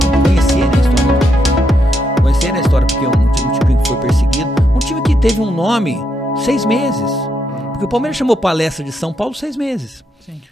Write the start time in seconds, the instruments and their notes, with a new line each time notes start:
Already playing: synth drone C#3 G#3, supersaw synth C#4, ambient pad C#4 C#5 E5 G#5 B5
0.01 analog synth bass C#2, synth arpeggio sound C#4, closed hi-hat
0.13 analog synth bass C#2, synth arpeggio sound E4, snare
0.25 synth arpeggio sound C#4, kick, snare, closed hi-hat
0.37 analog synth bass C#2, synth arpeggio sound E4, snare
0.48 analog synth bass C#2, synth arpeggio sound C#4, closed hi-hat
0.60 analog synth bass B1, synth arpeggio sound C#4, snare
0.73 supersaw synth B3, synth arpeggio sound C#4, kick, closed hi-hat
0.85 synth arpeggio sound C#4
0.97 analog synth bass C#2, synth arpeggio sound C#4, closed hi-hat
1.09 analog synth bass C#2, synth arpeggio sound C#4
1.21 synth arpeggio sound G#4, kick, snare, closed hi-hat
1.33 synth arpeggio sound G#4
1.45 analog synth bass C#2, synth arpeggio sound C#4, snare, closed hi-hat
1.57 analog synth bass C#2, synth arpeggio sound E4
1.69 kick
1.93 closed hi-hat
2.17 kick
2.41 closed hi-hat
2.65 kick
2.89 closed hi-hat
3.13 kick
3.37 closed hi-hat
3.61 kick
3.85 closed hi-hat
4.09 kick
4.33 closed hi-hat
4.57 kick
4.81 closed hi-hat
5.05 kick
5.29 closed hi-hat
5.53 synth drone C#3 G#3, ambient pad C#4 C#5 E5 G#5 B5